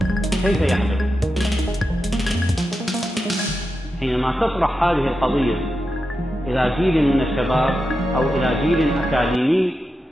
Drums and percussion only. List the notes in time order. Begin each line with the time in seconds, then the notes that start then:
0.01 kick, claves
0.05 claves
0.10 claves
0.17 claves
0.24 closed hi-hat
0.32 snare, closed hi-hat
0.46 claves
0.55 kick
0.69 closed hi-hat, claves
0.71 claves
0.73 claves
0.75 claves
1.00 claves
1.22 kick, closed hi-hat
1.36 snare
1.41 snare, claves
1.45 snare
1.52 snare
1.59 closed hi-hat
1.74 closed hi-hat
1.81 kick, claves
2.04 closed hi-hat
2.12 snare, closed hi-hat
2.19 snare
2.26 snare, claves
2.31 snare
2.42 claves
2.49 kick, closed hi-hat
2.58 snare, closed hi-hat
2.73 snare
2.88 snare
2.94 closed hi-hat
2.96 closed hi-hat
2.98 closed hi-hat
3.01 snare, closed hi-hat
3.03 closed hi-hat
3.10 closed hi-hat
3.13 snare, closed hi-hat
3.30 snare
3.33 snare
3.39 closed hi-hat, claves
3.41 closed hi-hat
3.44 closed hi-hat
3.46 closed hi-hat
3.62 claves
3.84 closed hi-hat
3.93 closed hi-hat
4.07 claves
4.29 closed hi-hat, claves
4.38 closed hi-hat
4.61 claves
4.75 closed hi-hat
4.83 closed hi-hat
5.06 claves
5.20 closed hi-hat
5.28 closed hi-hat
5.42 claves
5.65 closed hi-hat
5.73 closed hi-hat
5.88 claves
5.92 claves
5.96 claves
6.03 claves
6.10 claves
6.14 closed hi-hat
6.19 closed hi-hat
6.55 closed hi-hat
6.64 closed hi-hat
7.00 closed hi-hat
7.09 closed hi-hat
7.45 closed hi-hat
7.50 closed hi-hat
7.54 closed hi-hat
7.61 closed hi-hat
7.68 claves
7.91 closed hi-hat, claves
7.99 closed hi-hat
8.22 claves
8.36 closed hi-hat
8.44 closed hi-hat
8.74 claves
8.81 closed hi-hat
8.96 closed hi-hat
9.03 claves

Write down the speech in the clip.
كيف يحدث؟ حينما تطرح هذه القضية إلى جيل من الشباب أو إلى جيل أكاديمي